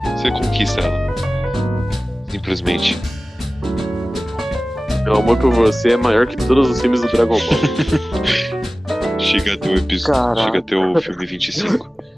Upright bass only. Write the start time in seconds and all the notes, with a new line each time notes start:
0.04 A#1
0.42 G#1
0.79 F#1
1.17 F1
1.53 G#1
1.90 B1
2.28 A1
2.65 E2
3.02 D2
3.39 C#2
3.77 D2
4.14 E2
4.26 D2
4.38 C#2
4.51 D2
4.88 C2
5.26 B1
5.63 A1
5.88 muted upright bass stroke
6.01 G1
6.25 muted upright bass stroke
6.38 B1
6.75 D2
7.13 E2
7.50 F#2
7.87 E2
8.25 B2
8.62 F#2
9.00 E2
9.38 D#2
9.62 muted upright bass stroke
9.76 D2
10.13 B1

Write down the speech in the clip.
Você conquista ela. Simplesmente. Meu amor por você é maior que todos os filmes do Dragon Ball. Chega até o episódio. Chega até o filme 25.